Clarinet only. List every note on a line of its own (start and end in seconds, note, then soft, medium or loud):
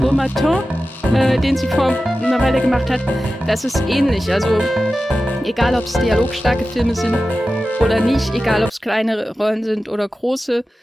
1.55 1.86 C5 medium
1.89 2.04 E5 medium
2.06 2.13 F5 medium
2.23 2.54 E5 loud
2.57 2.83 C5 medium
2.85 2.95 A#4 medium
2.96 3.06 C5 medium
3.08 3.39 C5 medium
4.26 4.57 A4 medium
4.60 4.91 C5 loud
4.93 5.40 D5 loud
5.61 5.69 C5 medium
5.94 6.03 C5 medium
6.12 6.20 C5 medium
6.46 6.54 C5 medium
6.97 7.31 A4 medium
7.30 7.47 C5 medium
7.47 7.66 D5 medium
7.64 7.81 C5 medium
7.82 7.89 A#4 medium
7.98 8.24 A4 medium
8.26 8.37 G4 medium
8.38 8.48 A#4 medium
8.49 8.70 A#4 medium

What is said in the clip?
beau matin, äh, mhm. den sie vor einer Weile gemacht hat. Das ist ähnlich. Also egal, ob es dialogstarke Filme sind oder nicht, egal ob es kleine Rollen sind oder große.